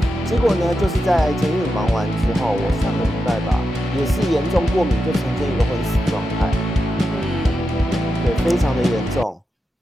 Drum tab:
CC |x---------------|----------------|----------------|----------------|
RD |--x-x-x-x-x-x-x-|x-x-x-x-x-x-x-x-|x-x-x-x-x-x-x-x-|x-x-x-x-x-x-x-x-|
SD |----o-------o---|----o-------o---|----o-------o---|----o-------o---|
BD |o--o---oo-o-----|o--o---oo-o---o-|---o---oo-o-----|o--o---oo-o-----|

CC |----------------|
RD |x-x-x-x-x-x-x-x-|
SD |----o-------o---|
BD |o--o---oo-o-----|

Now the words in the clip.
结果呢，就是在前一阵子忙完之后，我上个礼拜吧，也是严重过敏，就呈现一个昏死状态。嗯，对，非常的严重。